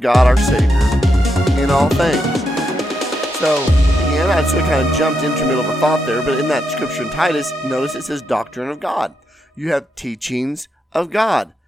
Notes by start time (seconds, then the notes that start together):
0.15 C#3 C#4 F4 G#4 F5, kick, snare, closed hi-hat, riser
0.26 C#2 G#3, closed hi-hat
0.37 G#3 G#5, open hi-hat
0.48 G#1 C#4, closed hi-hat
0.59 C#4, kick, snare, closed hi-hat
0.70 F4 A#5, closed hi-hat
0.81 C#2, open hi-hat
0.92 C#2 G#3, closed hi-hat
1.03 F#3 F#4 A#4 C#5 F5, kick, snare, closed hi-hat
1.14 F#2, closed hi-hat
1.25 A#3, open hi-hat
1.36 F#2 F5, closed hi-hat
1.47 C#4, kick, snare, closed hi-hat
1.58 C#4, closed hi-hat
1.69 F#1 C#3, open hi-hat
1.80 F#2 A#3, closed hi-hat
1.91 C#3 D#3 A#3 C#4 D#5, kick, snare, closed hi-hat
2.02 D#2 F#3, closed hi-hat
2.13 F#3 F#5, snare, open hi-hat
2.24 D#1 A#3, closed hi-hat
2.35 A#3, kick, snare, closed hi-hat
2.46 C#4 G#5, closed hi-hat
2.57 D#2, snare, open hi-hat
2.68 D#2 F#3, closed hi-hat
2.79 G#3 B3 D#4 D#5, kick, snare, closed hi-hat
2.90 G#1, snare, closed hi-hat
3.01 B3, snare, open hi-hat
3.12 G#1 D#5, snare, closed hi-hat
3.23 D#4, kick, snare, closed hi-hat
3.34 D#4, snare, closed hi-hat
3.45 G#2 D#3, snare, open hi-hat
3.56 G#1 B3, snare, closed hi-hat
3.68 D#2 C#3 D#3 A#3 C#4 F#4 D#5, kick, crash